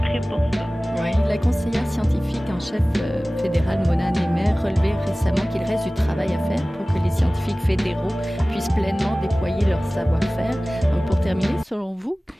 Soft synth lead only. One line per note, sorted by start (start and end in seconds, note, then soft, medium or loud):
0.00 0.58 D5 medium
0.56 1.15 E5 medium
1.16 2.02 D5 medium
2.99 3.61 C5 loud
3.60 3.91 E5 loud
3.90 4.53 G5 loud
4.52 4.79 E5 medium
4.79 5.42 D5 loud
5.41 6.04 E5 loud
6.02 6.91 D5 medium
7.80 8.37 D5 medium
8.38 8.69 F5 loud
8.67 8.79 G5 loud
8.78 8.85 A5 medium
8.83 9.31 G5 loud
9.29 9.60 E5 medium
9.59 10.19 D5 medium
10.20 10.84 E5 loud
10.83 11.63 D5 medium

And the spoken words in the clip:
prime pour ça. Oui, la conseillère scientifique en chef euh, fédéral Mona Nemer relevait récemment qu'il reste du travail à faire pour que les scientifiques fédéraux puissent pleinement déployer leur savoir-faire. Donc pour terminer, selon vous,